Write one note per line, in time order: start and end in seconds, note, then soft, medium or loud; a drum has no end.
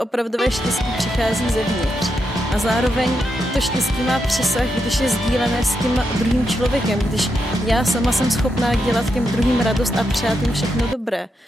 0.39 0.46 G4 medium
0.46 0.70 D1 medium
0.46 0.80 D2 medium
0.46 0.80 A2 medium
0.46 0.81 D3 medium
0.46 0.78 A4 medium
0.46 kick loud
0.46 open hi-hat medium
0.65 snare loud
0.78 0.92 D1 medium
0.78 0.98 D2 medium
0.78 0.96 A2 medium
0.78 0.96 D3 medium
0.78 0.97 F#5 medium
0.78 kick loud
0.78 open hi-hat medium
0.94 1.14 A2 medium
0.94 1.15 D3 medium
0.94 1.44 E5 medium
0.98 1.10 B1 medium
0.98 1.15 D2 medium
0.98 snare loud
1.15 1.27 D1 medium
1.15 1.49 D2 medium
1.15 1.50 A2 medium
1.15 1.50 D3 medium
1.15 kick loud
1.15 open hi-hat medium
1.32 1.45 D1 medium
1.32 snare loud
1.45 1.60 D1 medium
1.45 1.62 D5 medium
1.45 open hi-hat medium
1.49 1.67 D2 medium
1.49 1.66 A2 medium
1.49 1.65 D3 medium
1.49 kick loud
1.63 1.85 D3 medium
1.63 1.97 D5 medium
1.63 snare loud
1.68 1.79 D1 medium
1.68 1.83 D2 medium
1.68 1.84 A2 medium
1.83 1.95 D1 medium
1.83 2.17 D2 medium
1.83 2.17 A2 medium
1.83 2.18 D3 loud
1.83 kick loud
1.83 open hi-hat medium
2.02 2.13 D1 medium
2.02 snare loud
2.17 2.29 B1 medium
2.17 2.34 D2 medium
2.17 2.35 A2 medium
2.17 2.34 D3 medium
2.17 kick loud
2.17 open hi-hat soft
2.35 2.48 D1 medium
2.35 2.50 D2 medium
2.35 2.51 A2 medium
2.35 2.51 D3 medium
2.35 snare loud
2.51 2.64 D1 medium
2.51 2.85 D2 loud
2.51 2.86 A2 loud
2.51 2.86 D3 loud
2.51 kick loud
2.51 open hi-hat medium
2.69 2.81 D1 medium
2.69 snare medium
2.86 3.03 D2 medium
2.86 2.99 D2 medium
2.86 3.02 A2 medium
2.86 3.02 D3 medium
2.86 kick loud
2.86 open hi-hat soft
3.03 3.16 C#2 medium
3.03 3.20 D2 medium
3.03 3.20 A2 medium
3.03 3.20 D3 loud
3.03 snare loud
3.20 3.45 C2 medium
3.20 3.54 C3 medium
3.20 3.55 G3 loud
3.20 3.55 C4 medium
3.20 3.56 C5 loud
3.20 kick loud
3.20 open hi-hat medium
3.39 snare medium
3.55 3.68 C2 medium
3.55 3.72 C3 medium
3.55 3.72 G3 medium
3.55 3.70 C4 medium
3.55 3.73 A5 loud
3.55 kick medium
3.55 open hi-hat medium
3.71 3.84 A1 medium
3.71 3.88 C3 medium
3.71 3.88 G3 medium
3.71 3.89 C4 loud
3.71 4.08 G5 medium
3.71 snare loud
3.89 4.02 C2 medium
3.89 4.23 C3 medium
3.89 4.24 G3 medium
3.89 4.24 C4 medium
3.89 kick loud
3.89 open hi-hat medium
4.06 4.19 C2 medium
4.06 4.43 E5 medium
4.06 snare medium
4.24 4.36 C2 medium
4.24 4.40 C3 medium
4.24 4.40 G3 medium
4.24 4.39 C4 medium
4.24 kick loud
4.24 open hi-hat medium
4.41 4.53 C2 medium
4.41 4.58 C3 medium
4.41 4.58 G3 medium
4.41 4.57 C4 medium
4.41 5.60 D5 medium
4.41 snare loud
4.58 4.70 G1 medium
4.58 4.91 G2 medium
4.58 4.92 D3 medium
4.58 4.92 G3 medium
4.58 kick loud
4.58 open hi-hat medium
4.76 4.88 G1 loud
4.76 snare loud
4.92 5.05 E1 medium
4.92 5.09 G2 medium
4.92 5.08 D3 medium
4.92 5.08 G3 medium
4.92 kick loud
4.92 open hi-hat medium
5.09 5.23 G1 medium
5.09 5.26 G2 medium
5.09 5.27 D3 medium
5.09 5.27 G3 medium
5.09 snare loud
5.28 5.40 G1 medium
5.28 5.60 G2 loud
5.28 5.61 D3 loud
5.28 5.61 G3 medium
5.28 kick loud
5.28 open hi-hat medium
5.45 5.57 G1 medium
5.45 snare loud
5.61 5.79 G2 medium
5.61 5.74 G2 medium
5.61 5.79 D3 medium
5.61 5.78 G3 medium
5.61 kick loud
5.61 open hi-hat medium
5.79 5.91 E1 medium
5.79 5.96 G2 medium
5.79 5.96 D3 medium
5.79 5.96 G3 medium
5.79 snare loud
5.96 6.28 D1 loud
5.96 6.12 D2 medium
5.96 6.12 A2 medium
5.96 6.13 D3 medium
5.96 kick loud
5.96 crash loud
6.13 6.29 D2 medium
6.13 6.29 A2 medium
6.13 snare loud
6.31 6.47 D1 medium
6.31 6.46 D2 medium
6.31 6.46 A2 medium
6.31 kick loud
6.31 open hi-hat medium
6.47 6.64 D1 medium
6.47 6.63 D2 medium
6.47 6.64 A2 medium
6.47 snare loud
6.64 6.82 D1 medium
6.64 6.81 D2 loud
6.64 6.81 A2 medium
6.64 6.82 D3 loud
6.64 kick loud
6.64 open hi-hat medium
6.82 6.99 D1 medium
6.82 6.98 D2 medium
6.82 6.98 A2 medium
6.82 snare loud
7.00 7.16 D1 medium
7.00 7.16 D2 medium
7.00 7.16 A2 medium
7.00 kick loud
7.00 open hi-hat medium
7.17 7.33 D1 loud
7.17 7.33 D2 medium
7.17 7.34 A2 medium
7.17 snare loud
7.35 7.66 D1 loud
7.35 7.51 D2 medium
7.35 7.51 A2 medium
7.35 7.52 D3 medium
7.35 kick loud
7.35 open hi-hat medium
7.52 7.68 D2 medium
7.52 7.68 A2 medium
7.52 snare loud
7.69 7.85 D1 medium
7.69 7.85 D2 medium
7.69 7.85 A2 medium
7.69 kick loud
7.69 open hi-hat medium
7.87 8.03 D1 medium
7.87 8.02 D2 medium
7.87 8.03 A2 medium
7.87 snare loud
8.04 8.20 D1 medium
8.04 8.19 D2 medium
8.04 8.21 A2 medium
8.04 8.21 D3 loud
8.04 kick loud
8.04 open hi-hat medium
8.21 8.37 D1 medium
8.21 8.36 D2 medium
8.21 8.37 A2 medium
8.21 snare loud
8.38 8.55 D1 medium
8.38 8.54 D2 medium
8.38 8.54 A2 medium
8.38 kick loud
8.38 open hi-hat medium
8.56 8.71 B1 medium
8.56 8.72 D2 medium
8.56 8.72 A2 medium
8.56 snare loud
8.74 9.05 C2 loud
8.74 8.90 C3 medium
8.74 8.90 G3 medium
8.74 8.90 C4 medium
8.74 kick loud
8.74 open hi-hat medium
8.92 9.07 C3 medium
8.92 9.07 G3 medium
8.92 snare loud
9.08 9.24 C2 medium
9.08 9.23 C3 medium
9.08 9.23 G3 medium
9.08 kick loud
9.08 open hi-hat medium
9.25 9.40 C2 medium
9.25 9.41 C3 medium
9.25 9.41 G3 medium
9.25 snare loud
9.42 9.58 C2 medium
9.42 9.58 C3 medium
9.42 9.59 G3 loud
9.42 9.59 C4 medium
9.42 kick loud
9.42 open hi-hat medium
9.58 9.74 C2 medium
9.58 9.75 C3 medium
9.58 9.75 G3 medium
9.58 snare loud
9.76 9.93 C2 medium
9.76 9.92 C3 medium
9.76 9.92 G3 medium
9.76 kick loud
9.76 open hi-hat medium
9.93 10.09 C2 medium
9.93 10.09 C3 medium
9.93 10.09 G3 medium
9.93 snare loud
10.10 10.42 G1 loud
10.10 10.27 G2 medium
10.10 10.27 D3 medium
10.10 10.28 G3 medium
10.10 kick loud
10.10 open hi-hat medium
10.28 10.43 G2 medium
10.28 10.44 D3 medium
10.28 snare loud
10.45 10.61 G1 medium
10.45 10.61 G2 medium
10.45 10.61 D3 medium
10.45 kick loud
10.45 open hi-hat medium
10.62 10.78 G1 medium
10.62 10.77 G2 medium
10.62 10.78 D3 medium
10.62 snare loud
10.79 10.93 G1 medium
10.79 10.93 G2 medium
10.79 10.93 D3 medium
10.79 10.93 G3 loud
10.79 kick loud
10.79 open hi-hat medium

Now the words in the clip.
opravdové štěstí přichází zevnitř. A zároveň to štěstí má přesah, když je sdílené s tím druhým člověkem, když já sama jsem schopná dělat těm druhým radost a přát jim všechno dobré,